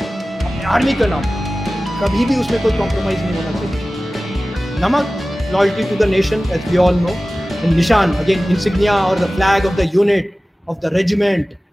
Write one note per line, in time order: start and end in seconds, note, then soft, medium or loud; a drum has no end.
0.00 1.00 E5 loud
0.00 snare loud
0.20 ride medium
0.40 0.61 E1 medium
0.40 0.61 E2 loud
0.40 0.61 E3 loud
0.40 kick loud
0.40 ride medium
0.62 0.82 E1 medium
0.62 0.79 E2 medium
0.62 ride medium
0.81 1.02 G1 medium
0.81 1.02 G2 loud
0.81 1.03 G3 loud
0.81 snare loud
0.81 ride loud
1.03 1.23 E1 medium
1.03 1.23 E2 medium
1.03 1.24 E3 medium
1.03 kick loud
1.03 ride medium
1.23 1.63 G1 medium
1.23 1.65 G2 medium
1.23 1.65 G3 loud
1.23 1.84 G#5 loud
1.23 kick loud
1.23 ride loud
1.45 ride medium
1.65 2.04 A1 medium
1.65 2.06 A2 medium
1.65 2.07 A3 medium
1.65 snare medium
1.65 ride medium
1.86 2.27 B5 loud
1.86 ride medium
2.06 2.26 E1 medium
2.06 2.27 E2 medium
2.06 2.27 E3 loud
2.06 kick loud
2.06 ride loud
2.28 2.48 E1 medium
2.28 2.45 E2 medium
2.28 2.49 G#5 medium
2.28 ride medium
2.48 2.69 G1 medium
2.48 2.69 G2 loud
2.48 2.69 G3 loud
2.48 3.29 E5 loud
2.48 snare loud
2.48 ride loud
2.69 2.89 E1 loud
2.69 2.90 E2 medium
2.69 2.90 E3 loud
2.69 kick loud
2.69 ride medium
2.90 3.29 G1 loud
2.90 3.32 G2 medium
2.90 3.32 G3 loud
2.90 kick loud
2.90 ride loud
3.10 ride medium
3.31 3.70 A1 loud
3.31 3.73 A2 medium
3.31 3.73 A3 medium
3.31 snare medium
3.54 snare medium
3.65 snare medium
3.73 3.88 D2 medium
3.73 3.93 D3 medium
3.73 3.94 A3 loud
3.73 3.94 D4 medium
3.73 4.13 A4 medium
3.73 kick loud
3.73 closed hi-hat medium
3.93 4.09 A2 medium
3.93 4.14 D3 medium
3.93 4.14 A3 medium
3.93 4.14 D4 medium
3.93 closed hi-hat soft
4.14 4.30 A2 medium
4.14 4.35 D3 medium
4.14 4.35 A3 medium
4.14 4.37 D4 loud
4.14 4.55 A4 medium
4.14 snare loud
4.14 closed hi-hat medium
4.35 4.50 B2 medium
4.35 4.55 D3 medium
4.35 4.56 A3 medium
4.35 4.57 D4 medium
4.35 kick medium
4.35 closed hi-hat medium
4.55 4.72 B2 medium
4.55 4.77 D3 medium
4.55 4.77 A3 medium
4.55 4.78 D4 loud
4.55 4.78 B4 medium
4.55 kick medium
4.55 closed hi-hat medium
4.77 4.92 F#2 medium
4.77 4.97 D3 medium
4.77 4.97 A3 medium
4.77 4.99 D4 medium
4.77 4.99 C#5 medium
4.77 kick medium
4.77 closed hi-hat medium
4.97 5.13 D2 medium
4.97 5.18 D3 medium
4.97 5.19 A3 medium
4.97 5.19 D4 medium
4.97 5.20 E5 medium
4.97 snare loud
4.97 closed hi-hat medium
5.19 5.34 D2 medium
5.19 5.39 D3 medium
5.19 5.39 A3 medium
5.19 5.40 D4 medium
5.19 6.41 D5 medium
5.19 closed hi-hat medium
5.40 5.55 D2 medium
5.40 5.61 D3 medium
5.40 5.61 A3 medium
5.40 5.63 D4 loud
5.40 kick loud
5.40 closed hi-hat medium
5.60 5.76 A2 medium
5.60 5.82 D3 medium
5.60 5.82 A3 medium
5.60 5.84 D4 medium
5.60 closed hi-hat medium
5.82 5.97 B2 medium
5.82 6.02 D3 medium
5.82 6.03 A3 medium
5.82 6.04 D4 medium
5.82 snare loud
5.82 closed hi-hat medium
6.02 6.18 B2 medium
6.02 6.23 D3 medium
6.02 6.23 A3 medium
6.02 6.24 D4 medium
6.02 kick medium
6.02 closed hi-hat medium
6.24 6.44 D3 medium
6.24 6.39 D3 medium
6.24 6.44 A3 medium
6.24 6.46 D4 medium
6.24 kick medium
6.24 closed hi-hat medium
6.44 6.59 B2 medium
6.44 6.65 D3 medium
6.44 6.65 A3 medium
6.44 6.66 D4 medium
6.44 kick medium
6.44 closed hi-hat medium
6.65 6.81 F#1 medium
6.65 6.85 D3 medium
6.65 6.86 A3 medium
6.65 9.84 D4 medium
6.65 snare medium
6.65 closed hi-hat medium
6.86 7.01 G1 medium
6.86 7.07 G2 medium
6.86 7.07 D3 medium
6.86 7.09 G3 loud
6.86 kick medium
6.86 closed hi-hat medium
7.08 7.23 G1 medium
7.08 7.28 G2 medium
7.08 7.28 D3 medium
7.08 7.29 G3 loud
7.08 7.47 E5 loud
7.08 closed hi-hat medium
7.28 7.44 D2 medium
7.28 7.49 G2 medium
7.28 7.49 D3 medium
7.28 7.50 G3 medium
7.28 closed hi-hat medium
7.50 7.64 D2 medium
7.50 7.69 G2 medium
7.50 7.69 D3 medium
7.50 7.69 G3 medium
7.50 7.70 D5 medium
7.50 snare loud
7.50 closed hi-hat medium
7.70 7.86 E2 medium
7.70 7.90 G2 medium
7.70 7.90 D3 medium
7.70 7.92 G3 medium
7.70 7.91 C#5 medium
7.70 kick medium
7.70 closed hi-hat medium
7.91 8.06 E2 medium
7.91 8.11 G2 medium
7.91 8.11 D3 loud
7.91 8.12 G3 medium
7.91 8.12 D5 medium
7.91 kick medium
7.91 closed hi-hat medium
8.12 8.28 B1 medium
8.12 8.32 G2 medium
8.12 8.33 D3 medium
8.12 8.34 G3 medium
8.12 8.32 D5 loud
8.12 kick medium
8.12 closed hi-hat medium
8.33 8.49 G1 medium
8.33 8.53 G2 medium
8.33 8.53 D3 medium
8.33 8.53 G3 medium
8.33 8.55 C#5 medium
8.33 snare loud
8.33 closed hi-hat medium
8.54 8.69 G1 medium
8.54 8.73 G2 medium
8.54 8.74 D3 medium
8.54 8.74 G3 medium
8.54 8.73 B4 medium
8.54 closed hi-hat soft
8.74 8.90 G1 medium
8.74 8.95 G2 medium
8.74 8.95 D3 loud
8.74 8.95 G3 medium
8.74 9.84 B4 medium
8.74 kick loud
8.74 closed hi-hat medium
8.88 snare soft
8.96 9.11 D2 medium
8.96 9.15 G2 medium
8.96 9.16 D3 medium
8.96 9.16 G3 loud
8.96 closed hi-hat medium
9.17 9.32 E2 medium
9.17 9.37 G2 medium
9.17 9.38 D3 medium
9.17 9.38 G3 loud
9.17 snare loud
9.17 closed hi-hat medium
9.38 9.53 E2 medium
9.38 9.57 G2 medium
9.38 9.57 D3 medium
9.38 9.58 G3 medium
9.38 kick medium
9.38 closed hi-hat medium
9.58 9.79 G2 medium
9.58 9.74 G2 medium
9.58 9.79 D3 medium
9.58 9.79 G3 medium
9.58 kick medium
9.58 closed hi-hat medium
9.80 9.84 E2 medium
9.80 9.84 G2 medium
9.80 9.84 D3 medium
9.80 9.84 G3 medium
9.80 kick medium
9.80 closed hi-hat medium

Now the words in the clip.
अपने army का नाम, कभी भी उसमें कोई compromise नहीं होना चाहिए। नमक loyalty to the nation as we all know and निशान अगेन इंसिग्निया और the flag of the unit of the regiment